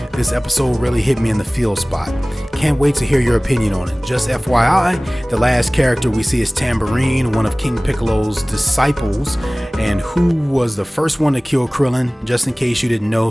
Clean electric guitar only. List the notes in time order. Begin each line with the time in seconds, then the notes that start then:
0.57 B4
0.87 C#5
1.17 D#5
1.34 B4
1.77 B4
2.23 B4
2.37 C#5
2.97 A4
3.27 B4
3.57 C#5
3.73 A4
4.03 B4
4.17 C#5
4.63 C#5
4.77 B4
5.37 A4
5.67 A4
5.97 B4
6.13 A4
6.57 B4
7.03 B4
7.17 C#5
7.77 A4
8.07 B4
8.37 C#5
8.53 A4
8.83 B4
8.97 C#5
9.43 C#5
9.57 D#5
10.17 B4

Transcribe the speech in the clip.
this episode really hit me in the feel spot. Can't wait to hear your opinion on it. Just FYI, the last character we see is Tambourine, one of King Piccolo's disciples, and who was the first one to kill Krillin, just in case you didn't know